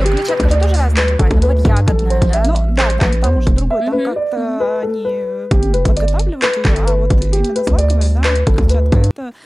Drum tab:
HH |xxxxxxo-xxxxx-xx|xxxxxxx-xxxxx-xx|----------------|xxxxxxx-xxxxx-xx|
CP |--------x-------|--------x-x-----|----------------|--------x-x-----|
BD |---o------oo--o-|o--o------o---o-|----------------|o--o------o---o-|

HH |xxxxxxo-xxxxx-xx|
CP |--------x-------|
BD |---o------oo--o-|